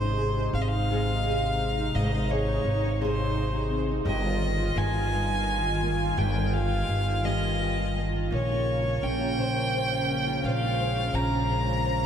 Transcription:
Already playing: upright bass G#1, nylon-string guitar G#2 G#4, analog synth pad C3 G#3 D#4, violin C5
0.02 nylon-string guitar D#4
0.18 nylon-string guitar G#4
0.37 nylon-string guitar D#4
0.53 upright bass G#1, nylon-string guitar C4, violin F5
0.61 violin D#5
0.68 violin F5
0.73 nylon-string guitar D#4
0.91 nylon-string guitar G#2 G#4
1.09 nylon-string guitar D#4
1.26 nylon-string guitar G#4
1.43 nylon-string guitar D#4
1.78 nylon-string guitar D#4
1.95 upright bass G#1, nylon-string guitar G#2 G#4, violin D#5
2.15 nylon-string guitar D#4
2.31 nylon-string guitar G#4, violin C#5
2.49 nylon-string guitar D#4
2.65 upright bass G#1
2.83 nylon-string guitar D#4
3.01 nylon-string guitar G#2 G#4, violin C5
3.18 nylon-string guitar D#4
3.35 nylon-string guitar G#4
3.53 nylon-string guitar D#4
3.70 nylon-string guitar C4
3.88 nylon-string guitar D#4
4.05 upright bass G1, nylon-string guitar G2 G4, analog synth pad D#3 F4, violin D#5
4.23 nylon-string guitar F4
4.59 nylon-string guitar F4
4.76 upright bass G1, nylon-string guitar A#3, violin G#5
4.94 nylon-string guitar F4
5.12 nylon-string guitar G2
5.30 nylon-string guitar F4
5.66 nylon-string guitar F4
5.83 nylon-string guitar A#3
6.00 nylon-string guitar F4
6.17 upright bass G1, nylon-string guitar G2 G4, violin G5
6.36 nylon-string guitar F4
6.53 nylon-string guitar G4, violin F5
6.72 nylon-string guitar F4
6.89 upright bass G1, nylon-string guitar A#3
7.06 nylon-string guitar F4
7.24 nylon-string guitar G2 G4, violin D#5
7.42 nylon-string guitar F4
7.59 nylon-string guitar G4
7.78 nylon-string guitar F4
7.95 nylon-string guitar A#3
8.13 nylon-string guitar F4
8.31 upright bass A#1, nylon-string guitar A#2, analog synth pad C#3 A#3 C#4, violin C#5
8.49 nylon-string guitar F4
8.85 nylon-string guitar F4
9.02 upright bass A#1, nylon-string guitar C#4, violin G5
9.21 nylon-string guitar F4
9.38 nylon-string guitar A#2 C5
9.57 nylon-string guitar F4
9.74 nylon-string guitar C5
9.92 nylon-string guitar F4
10.10 nylon-string guitar C#4
10.27 nylon-string guitar F4
10.43 upright bass A#1, nylon-string guitar A#2 C5, analog synth pad G#3, violin F5
10.63 nylon-string guitar F4
10.80 nylon-string guitar C5
10.96 nylon-string guitar F4
11.14 upright bass A#1, nylon-string guitar C#4, violin A#5
11.32 nylon-string guitar F4
11.49 nylon-string guitar A#2 C5
11.67 nylon-string guitar F4
11.84 nylon-string guitar C5

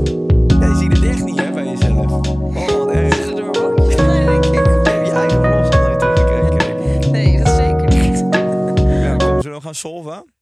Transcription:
Already playing: tine electric piano E3 B3 D#4 F#4 G#4 A#4 B4
0.06 closed hi-hat
0.30 fingered electric bass A#1, kick
0.50 fingered electric bass D#2, tine electric piano F#3 A#3 C#4, tonewheel organ C#4 D#4 F#4, kick, closed hi-hat
0.92 kick, closed hi-hat
1.20 muted fingered electric bass stroke
1.37 cross-stick, closed hi-hat
1.82 fingered electric bass C#2, kick, closed hi-hat
2.24 closed hi-hat
2.68 tine electric piano G#4, muted fingered electric bass stroke, closed hi-hat
2.94 fingered electric bass D#2
3.12 cross-stick, closed hi-hat
3.54 tine electric piano A#4, closed hi-hat
3.78 kick
3.98 fingered electric bass C#2, tine electric piano E3 B3 D#4 C#5, tonewheel organ E3 B3, closed hi-hat
4.28 tine electric piano B4
4.43 closed hi-hat
4.57 tine electric piano C#5
4.65 muted fingered electric bass stroke, kick
4.85 tine electric piano D#5, cross-stick, closed hi-hat
5.16 tine electric piano B4
5.29 fingered electric bass B1, closed hi-hat
5.44 tine electric piano D#5
5.72 tine electric piano C#5, kick, closed hi-hat
6.02 tine electric piano B4
6.17 muted fingered electric bass stroke, kick, closed hi-hat
6.42 fingered electric bass D#2
6.60 cross-stick, closed hi-hat
6.85 fingered electric bass C#2
7.02 fingered electric bass C#3, closed hi-hat
7.26 kick
7.45 fingered electric bass D#2, tonewheel organ C#3 F#3 D#4, tine electric piano A#4 F#5, kick, closed hi-hat
7.88 tine electric piano F#3 A#3 C#4, kick, closed hi-hat
8.16 muted fingered electric bass stroke
8.32 tine electric piano F#4 D#5, cross-stick, closed hi-hat
8.77 fingered electric bass C#2, kick, closed hi-hat
9.20 tine electric piano F#4 C#5, closed hi-hat

